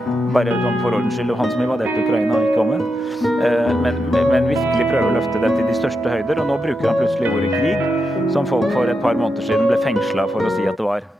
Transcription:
X:1
M:4/4
L:1/16
Q:1/4=67
K:B
V:1 name="Nylon-string guitar"
B6 d4 c2 B2 A2 | B2 c4 B2 c4 B2 c2- | c6 d4 c2 B2 A2 |]
V:2 name="Clean electric guitar"
z2 G6 D8- | D2 z2 E12 | B d E8 c6 |]
V:3 name="Upright piano" clef=bass
B,,2 F,2 B,2 D2 F6 B,2 | E,,2 B,,2 E,2 G,2 B,6 E,2 | F,,2 C,2 F,2 G,2 C6 F,2 |]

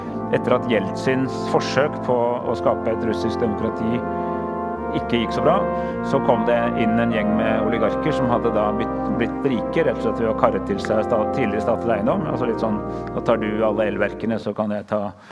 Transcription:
X:1
M:6/8
L:1/16
Q:3/8=50
K:F
V:1 name="Trumpet"
D2 C4 F2 E3 z | F2 F2 G2 F6 | [K:Cm] B2 c4 B3 d f2 | e3 d c2 G4- G z |
=E2 C4 G4 F2 | E6 z6 |]
V:2 name="Trumpet"
A,6 C4 z2 | A,12 | [K:Cm] B,12 | C6 E2 G,2 B,2 |
C4 z2 C6 | B,8- B, z3 |]
V:3 name="French horn"
A,6 A,4 z2 | A,6 A,6 | [K:Cm] B,6 B,6 | C6 C6 |
B,6 A,6 | G,6 F,4 z2 |]
V:4 name="Trombone" clef=bass
F,6 F,4 z2 | F,6 F,6 | [K:Cm] F,6 F,6 | E,6 E,6 |
=E,6 F,6 | E,6 D,4 z2 |]
V:5 name="Bass trombone" clef=bass
A,,,8- A,,,2 z2 | F,,6 E,,6 | [K:Cm] D,,6 B,,,6 | C,,12 |
C,,6 F,,6 | B,,,8- B,,,2 z2 |]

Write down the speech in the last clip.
etter at Jeltsins forsøk på å skape et russisk demokrati ikke gikk så bra, så kom det inn en gjeng med oligarker som hadde da blitt, blitt rike rett og slett ved å karre til seg sta, tidligere statlig eiendom. altså litt sånn, Nå tar du alle elverkene, så kan jeg ta